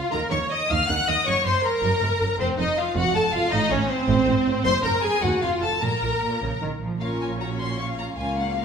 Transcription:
Already playing: violin section F4 F5, viola section F4
0.11 double bass section D#2, cello section D#3, violin section A#4 A#5, viola section A#4
0.31 double bass section D#2, cello section D#3, violin section C#5 C#6, viola section C#5
0.50 violin section D#5 D#6, viola section D#5
0.70 double bass section D#2, cello section D#3, violin section F5 F6, viola section F5
0.88 double bass section D#2, cello section D#3, violin section F#5 F#6, viola section F#5
1.07 double bass section D#2, cello section D#3, violin section D#5 D#6, viola section D#5
1.26 double bass section F#1, cello section F#2, violin section C#5 C#6, viola section C#5
1.45 double bass section F#1, cello section F#2, viola section C5, violin section C5 C6
1.63 violin section A#4 A#5, viola section A#4
1.82 double bass section F#1, cello section F#2
2.01 double bass section F#1, cello section F#2
2.20 double bass section F#1, cello section F#2
2.39 double bass section F1, cello section F2, violin section C4 C5, viola section C4
2.58 double bass section F1, cello section F2, violin section D#4 D#5, viola section D#4
2.77 violin section F4 F5, viola section F4
2.95 double bass section F1, cello section F2, viola section F#4, violin section F#4 F#5
3.14 double bass section F1, cello section F2, violin section A4 A5, viola section A4
3.33 double bass section F1, cello section F2, violin section F4 F5, viola section F4
3.51 double bass section A1, cello section A2, violin section D#4 D#5, viola section D#4
3.71 double bass section A1, cello section A2, violin section C#4 C#5, viola section C#4
3.89 violin section C4 C5, viola section C4
4.08 double bass section A1, cello section A2
4.26 double bass section A1, cello section A2
4.45 double bass section A1, cello section A2
4.64 double bass section F#1, cello section F#2, violin section C5 C6, viola section C5
4.83 double bass section F#1, cello section F#2, viola section A#4, violin section A#4 A#5
5.02 violin section G#4 G#5, viola section G#4
5.22 double bass section D#2, cello section D#2, violin section F#4 F#5, viola section F#4
5.41 double bass section F1, cello section F2, violin section F4 F5, viola section F4
5.61 double bass section F1, cello section F2, violin section A4 A5, viola section A4
5.81 double bass section A#1, cello section A#2, violin section A#4 A#5, viola section A#4
6.02 double bass section A#1, cello section A#2
6.21 cello section A#2
6.42 double bass section A#1, cello section C#3
6.61 double bass section A#1, cello section D#3
6.81 double bass section A#1, cello section F3
7.00 double bass section A#1, cello section A#2, viola section C#4 F4, violin section A#4 C#5 F5
7.21 violin section G#5
7.40 viola section C#4, violin section F#4 C#5 A#5
7.59 violin section C6
7.78 violin section F4 F5 C#6
7.98 violin section A#5
8.16 double bass section C#2, cello section C#2, viola section A#3 C#4, violin section F4 F5 G#5
8.37 violin section F#5
8.55 viola section A#3 F4, violin section A#4 F5

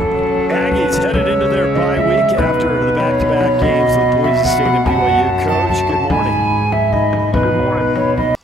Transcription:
Already playing: cello F#3, trombone C#4, recorder A4, flute A5
0.50 recorder B4, frame drum
0.72 frame drum
0.93 frame drum
1.12 cello C#3, trombone G#3, recorder C#5, flute E6, frame drum
1.75 recorder D#5, frame drum
1.95 trombone G#3, recorder E5, flute E6, frame drum
2.18 frame drum
2.37 cello B2, trombone D#4, recorder B4, flute B5, frame drum
2.99 recorder C#5, frame drum
3.20 frame drum
3.41 frame drum
3.61 trombone F#4, recorder D#5, flute B5, frame drum
4.24 recorder E5, frame drum
4.44 trombone F#4, recorder F#5, flute B5, frame drum
4.66 frame drum
4.86 cello F#2, trombone F#4, recorder G#5, flute A5, frame drum
4.90 recorder F#5
5.48 recorder A5, frame drum
5.68 trombone F#4, recorder A5, flute A5, frame drum
5.89 frame drum
6.09 cello G#2, trombone D#4, recorder G#5, flute B5, frame drum
6.72 recorder E5, frame drum
6.92 trombone D#4, recorder D#5, flute B5, frame drum
7.13 frame drum
7.33 cello B2, trombone D#4, recorder B4, flute B5, frame drum
7.96 recorder C#5, frame drum
8.17 trombone D#4, recorder D#5, flute B5, frame drum

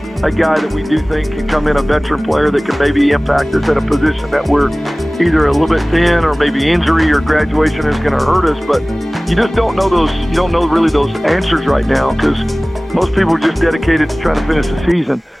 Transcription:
Already playing: string section G3 A3 D4
0.04 kalimba E4, cabasa
0.16 analog synth bass G1, kalimba G4, kick, cabasa
0.31 analog synth bass G2, kalimba A3, cabasa
0.43 kalimba D4, cabasa
0.58 kalimba E4, clap, cabasa
0.70 analog synth bass G1, kalimba G4, cabasa
0.84 kalimba B3, cabasa
0.97 analog synth bass G1, kalimba A4, kick, cabasa
1.11 kalimba E4, cabasa
1.24 kalimba G4, cabasa
1.38 analog synth bass D1, kalimba A3, cabasa
1.50 kalimba D4, clap, cabasa
1.65 kalimba B3, cabasa
1.77 kalimba G4, cabasa
1.92 kalimba C4, kick, cabasa
2.04 kalimba A4, cabasa
2.18 kalimba A3, cabasa
2.31 analog synth bass G1, kalimba G4, kick, cabasa
2.45 analog synth bass G2, kalimba E3, cabasa
2.57 kalimba E4, cabasa
2.72 kalimba G4, kick, clap, cabasa
2.84 analog synth bass G1, kalimba G4, cabasa
2.99 kalimba C4, cabasa
3.11 analog synth bass D2, string section D3 E4, kalimba A3, kick, cabasa
3.26 kalimba C4, cabasa
3.38 kalimba G4, cabasa
3.52 analog synth bass A1, kalimba A3, cabasa
3.64 kalimba A3, clap, cabasa
3.79 kalimba A3, cabasa
3.92 kalimba G4, cabasa
4.06 kalimba A4, kick, cabasa
4.18 kalimba A4, cabasa
4.33 kalimba E4, cabasa
4.45 analog synth bass D2, kalimba G4, kick, cabasa
4.60 analog synth bass D1, kalimba A3, cabasa
4.72 kalimba D4, cabasa
4.86 kalimba E4, clap, cabasa
4.99 analog synth bass D2, kalimba G4, cabasa
5.13 kalimba B3, cabasa
5.25 analog synth bass D2, kalimba A4, kick, cabasa
5.40 kalimba E4, cabasa
5.52 kalimba G4, cabasa
5.67 analog synth bass A1, kalimba A3, cabasa
5.79 kalimba D4, clap, cabasa
5.94 kalimba B3, cabasa
6.06 kalimba G4, cabasa
6.20 kalimba C4, kick, cabasa
6.32 kalimba A4, cabasa
6.47 kalimba A3, cabasa
6.59 kalimba E4, kick, cabasa
6.74 analog synth bass D2, kalimba A3, cabasa
6.86 kalimba E3, cabasa
7.01 kalimba E4, kick, clap, cabasa
7.13 kalimba B3, cabasa
7.27 kalimba D4, cabasa
7.39 analog synth bass A1, kalimba A3, string section G4, kick, cabasa, low woodblock
7.54 kalimba C4, darbuka ka, cabasa
7.66 kalimba G4, open hi-hat, darbuka ka, cabasa
7.81 analog synth bass E1, kalimba A3, cabasa
7.93 kalimba A3, clap, cabasa
8.08 kalimba A3, cabasa, low woodblock
8.19 kalimba G4, open hi-hat, darbuka tek, cabasa
8.35 kalimba A4, kick, cabasa
8.47 kalimba A4, cabasa
8.62 kalimba E4, cabasa
8.73 analog synth bass A1, kalimba G4, kick, open hi-hat, darbuka tek, cabasa, low woodblock
8.89 analog synth bass A2, kalimba A3, cabasa
9.01 kalimba D4, cabasa
9.15 kalimba E4, clap, darbuka tek, darbuka dum, cabasa
9.27 analog synth bass A1, kalimba G4, open hi-hat, cabasa
9.42 kalimba B3, darbuka ka, cabasa, low woodblock
9.54 analog synth bass A1, kalimba A4, kick, cabasa
9.68 kalimba E4, darbuka ka, cabasa
9.80 kalimba G4, open hi-hat, darbuka ka, cabasa
9.95 analog synth bass E1, kalimba A3, cabasa
10.07 kalimba D4, clap, cabasa, low woodblock
10.22 kalimba B3, cabasa
10.34 kalimba G4, open hi-hat, darbuka tek, cabasa
10.49 kalimba C4, kick, cabasa
10.61 kalimba A4, cabasa
10.76 kalimba A3, cabasa, low woodblock
10.88 analog synth bass A1, kalimba G4, kick, open hi-hat, cabasa
11.03 analog synth bass A2, kalimba E3, cabasa
11.15 kalimba E4, darbuka tek, cabasa
11.29 kalimba G4, kick, clap, darbuka dum, cabasa
11.41 analog synth bass A1, kalimba G4, open hi-hat, darbuka tek, darbuka dum, cabasa, low woodblock
11.56 kalimba C4, cabasa
11.68 analog synth bass A1, kalimba A3, kick, riser, cabasa
11.83 kalimba C4, darbuka ka, cabasa
11.94 kalimba G4, open hi-hat, darbuka ka, cabasa
12.10 analog synth bass E1, kalimba A3, cabasa, low woodblock
12.22 kalimba A3, clap, cabasa
12.36 kalimba A3, cabasa
12.48 kalimba G4, open hi-hat, darbuka tek, cabasa
12.63 kalimba A4, kick, cabasa
12.75 kalimba A4, cabasa, low woodblock
12.90 kalimba E4, cabasa
13.02 analog synth bass A1, kalimba G4, kick, open hi-hat, darbuka tek, cabasa
13.17 analog synth bass A2, kalimba A3, cabasa
13.29 kalimba D4, cabasa
13.43 kalimba E4, clap, darbuka tek, darbuka dum, cabasa, low woodblock
13.55 analog synth bass A1, kalimba G4, open hi-hat, cabasa
13.70 kalimba B3, darbuka ka, cabasa
13.82 analog synth bass A1, kalimba A4, kick, cabasa
13.97 kalimba E4, darbuka ka, cabasa
14.09 kalimba G4, open hi-hat, darbuka ka, darbuka tek, cabasa, low woodblock
14.24 analog synth bass E1, kalimba A3, cabasa
14.36 kalimba D4, clap, cabasa
14.51 kalimba B3, cabasa
14.62 kalimba G4, open hi-hat, darbuka tek, cabasa
14.77 kalimba C4, kick, darbuka ka, cabasa, low woodblock

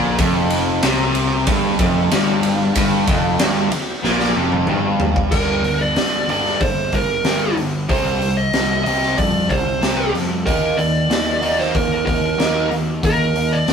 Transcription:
Already playing: picked electric bass A#1, distorted electric guitar A#2
0.18 picked electric bass F1, distorted electric guitar F2, kick, ride
0.50 ride
0.82 picked electric bass C2, distorted electric guitar C3, snare, ride
1.15 ride
1.46 picked electric bass G1, distorted electric guitar G2, kick, ride
1.79 picked electric bass F1, distorted electric guitar F2, kick, ride
2.11 picked electric bass G1, distorted electric guitar G2, snare, ride
2.43 ride
2.75 picked electric bass G1, distorted electric guitar G2, kick, ride
3.07 picked electric bass F1, distorted electric guitar F2, kick, ride
3.39 picked electric bass G1, distorted electric guitar G2, snare, ride
3.71 muted picked electric bass stroke, muted overdriven electric guitar stroke, muted distorted electric guitar stroke, ride
4.04 picked electric bass A#1, distorted electric guitar A#2, snare
4.20 snare
4.36 picked electric bass F1, distorted electric guitar F2
4.52 mid tom
4.67 picked electric bass G1, distorted electric guitar G2, mid tom
5.00 floor tom
5.16 kick
5.32 picked electric bass G1, distorted electric guitar G2 D3 G3, lead electric guitar A#4, kick, crash
5.62 picked electric bass G1, open hi-hat
5.66 distorted electric guitar G2 D3
5.82 lead electric guitar D5
5.95 picked electric bass G1, distorted electric guitar G2 D3, snare, open hi-hat
6.28 distorted electric guitar G2 D3 G3, lead electric guitar D5, open hi-hat
6.45 snare
6.61 picked electric bass G1, distorted electric guitar G2 D3, lead electric guitar C5, kick, open hi-hat
6.92 distorted electric guitar G2 D3, lead electric guitar A#4, kick, open hi-hat
7.23 picked electric bass G1, distorted electric guitar G2 D3 G3, snare, open hi-hat
7.56 picked electric bass G1, distorted electric guitar G2 D3, open hi-hat
7.89 picked electric bass C2, distorted electric guitar C3 G3 C4, lead electric guitar C5, kick, open hi-hat
8.22 distorted electric guitar C3 G3, open hi-hat
8.37 lead electric guitar D#5
8.53 picked electric bass C2, distorted electric guitar C3 G3, snare, open hi-hat
8.84 picked electric bass C2, distorted electric guitar C3 G3 C4, lead electric guitar D#5, open hi-hat
9.03 snare
9.18 picked electric bass F2, distorted electric guitar C3 G3, lead electric guitar D5, kick, open hi-hat
9.49 picked electric bass C2, distorted electric guitar C3 G3, lead electric guitar C5, kick, open hi-hat
9.81 picked electric bass C2, distorted electric guitar C3 G3 C4, snare, open hi-hat
10.13 picked electric bass F2, distorted electric guitar C3 G3, snare, open hi-hat
10.45 picked electric bass D#2, distorted electric guitar D#3 A#3 D#4, lead electric guitar A#4, kick, open hi-hat
10.77 picked electric bass D#2, distorted electric guitar D#3 A#3, lead electric guitar D5, open hi-hat
11.10 picked electric bass D#2, distorted electric guitar D#3 A#3, snare, open hi-hat
11.42 distorted electric guitar D#3 A#3 D#4, open hi-hat
11.59 lead electric guitar C5, snare
11.75 picked electric bass D#2, distorted electric guitar D#3 A#3, lead electric guitar A#4, kick, open hi-hat
12.06 distorted electric guitar D#3 A#3, lead electric guitar A#4, kick, open hi-hat
12.38 picked electric bass D#2, distorted electric guitar D#3 A#3 D#4, snare, open hi-hat
12.71 picked electric bass D#2, distorted electric guitar D#3 A#3, open hi-hat
13.03 picked electric bass D#2, distorted electric guitar D#3 A#3, lead electric guitar A#4, kick, open hi-hat
13.35 distorted electric guitar D#3 A#3, open hi-hat
13.53 lead electric guitar D5
13.67 picked electric bass D#2, distorted electric guitar D#3 A#3, snare, open hi-hat

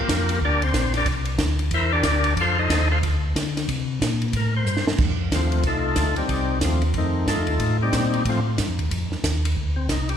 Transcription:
0.00 tonewheel organ A#3 F4 G4 A#4
0.08 tonewheel organ F2, kick, snare, hi-hat pedal, ride
0.29 ride
0.41 tonewheel organ D2, kick
0.45 tonewheel organ D4 G4 A#4 D5
0.62 tonewheel organ C4 C5, ride
0.73 tonewheel organ A#1, kick, snare, hi-hat pedal, ride
0.94 tonewheel organ D4 G4 A#4 D5, snare, ride
1.06 tonewheel organ C2, kick, ride
1.25 ride
1.38 tonewheel organ D2, kick, snare, hi-hat pedal, ride
1.59 ride
1.71 tonewheel organ E2 E4 A#4 C5 E5, kick, ride
1.92 tonewheel organ D4 G4 A#4 D5
2.03 tonewheel organ D2, kick, snare, hi-hat pedal, ride
2.24 ride
2.37 tonewheel organ F2 A4 F5, kick, ride
2.41 tonewheel organ F4 C5
2.58 tonewheel organ D#4 A4 C5 D#5
2.70 tonewheel organ D#2, kick, snare, hi-hat pedal, ride
2.91 tonewheel organ F4 A4 C5 F5
3.03 tonewheel organ D2, kick, ride
3.36 tonewheel organ D3, kick, snare, hi-hat pedal, ride
3.57 snare, ride
3.68 tonewheel organ C3, kick, ride
4.01 tonewheel organ A#2, kick, snare, hi-hat pedal, ride
4.22 ride
4.33 tonewheel organ A2 A#4, kick, ride
4.57 tonewheel organ C5
4.65 tonewheel organ G2, hi-hat pedal
4.77 snare
4.86 tonewheel organ G2, snare
4.98 tonewheel organ F2, kick, crash
5.31 tonewheel organ D#2 F4, kick, snare, hi-hat pedal, ride
5.35 tonewheel organ F3 A3 C4
5.52 ride
5.63 tonewheel organ C2 D#4 F4 A4, kick, ride
5.68 tonewheel organ A3
5.96 tonewheel organ D2, kick, snare, hi-hat pedal, ride
6.16 tonewheel organ D2 G3 C4 D#4 G4, ride
6.29 tonewheel organ C2, kick, ride
6.61 tonewheel organ D#2 F4, kick, snare, hi-hat pedal, ride
6.65 tonewheel organ F3 A3 C4
6.82 ride
6.94 tonewheel organ F2 D#3, kick, ride
6.98 tonewheel organ A3 C4 D#4
7.27 tonewheel organ G2 A3 D#4 F4 A4, kick, snare, hi-hat pedal, ride
7.36 tonewheel organ F2
7.47 tonewheel organ D#2, ride
7.60 tonewheel organ A2, kick, ride
7.82 tonewheel organ G3 C4 D#4 G4
7.92 tonewheel organ A#2, kick, snare, hi-hat pedal, ride
8.14 ride
8.25 tonewheel organ A2 A3, kick, ride
8.29 tonewheel organ F3 C4 F4
8.58 tonewheel organ G2, kick, snare, hi-hat pedal, ride
8.67 tonewheel organ F2
8.79 tonewheel organ D#2, ride
8.91 tonewheel organ F2, kick, ride
9.10 tonewheel organ F2, snare
9.24 tonewheel organ D#2, kick, snare, hi-hat pedal, ride
9.45 ride
9.57 tonewheel organ D2, kick
9.76 tonewheel organ C4
9.89 tonewheel organ C2 D#4, kick, snare, hi-hat pedal, ride
10.09 tonewheel organ G4, ride

